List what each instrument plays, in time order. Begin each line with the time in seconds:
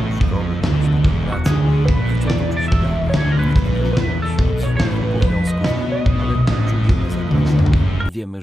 Already playing: fingered electric bass A1, distorted electric guitar A2, tonewheel organ B3 A4 D#5
0.21 fingered electric bass F2, distorted electric guitar F3, kick, open hi-hat
0.62 fingered electric bass D2, distorted electric guitar D3, snare, open hi-hat
1.01 fingered electric bass E1, distorted electric guitar E2, tonewheel organ G#3 E4 D5, kick, open hi-hat
1.32 fingered electric bass E1, distorted electric guitar E2, lead electric guitar F#4
1.46 fingered electric bass D2, distorted electric guitar D3, lead electric guitar G#4, snare, open hi-hat
1.85 fingered electric bass A#1, distorted electric guitar A#2, lead electric guitar B4, kick, open hi-hat
2.16 snare
2.27 fingered electric bass E2, distorted electric guitar E3, lead electric guitar D5, snare, open hi-hat
2.57 lead electric guitar D5
2.68 fingered electric bass E1, lead electric guitar E5, kick, open hi-hat
2.72 distorted electric guitar E2
3.00 fingered electric bass E1, distorted electric guitar E2
3.09 lead electric guitar C#5, open hi-hat
3.14 fingered electric bass D2, distorted electric guitar D3, snare
3.32 lead electric guitar A#4
3.39 lead electric guitar B4
3.55 fingered electric bass A#1, distorted electric guitar A#2, kick, open hi-hat
3.84 snare
3.93 lead electric guitar B4, snare, open hi-hat
3.97 fingered electric bass E2, distorted electric guitar E3
4.22 lead electric guitar A4
4.37 fingered electric bass B1, distorted electric guitar B2, tonewheel organ A3 B4 D#5, kick, open hi-hat
4.63 fingered electric bass B1, lead electric guitar C#5
4.69 distorted electric guitar B2
4.77 fingered electric bass A1, lead electric guitar C5, snare, open hi-hat
4.82 distorted electric guitar A2
4.94 lead electric guitar B4
5.21 fingered electric bass F2, distorted electric guitar F3, lead electric guitar B4, kick, open hi-hat
5.47 lead electric guitar D#5
5.64 fingered electric bass B2, distorted electric guitar B3, snare, open hi-hat
5.92 lead electric guitar D#5
6.06 fingered electric bass B1, distorted electric guitar B2, kick, open hi-hat
6.34 fingered electric bass B1, distorted electric guitar B2
6.47 fingered electric bass A1, distorted electric guitar A2, snare, open hi-hat
6.83 snare
6.89 fingered electric bass F2, distorted electric guitar F3, kick, open hi-hat
7.30 fingered electric bass D2, distorted electric guitar D3, high tom
7.45 snare
7.59 mid tom
7.66 floor tom
7.73 fingered electric bass F#1, distorted electric guitar F#2, tonewheel organ F#3 E4 A#4, kick, open hi-hat
8.00 fingered electric bass F#1, distorted electric guitar F#2, lead electric guitar A#4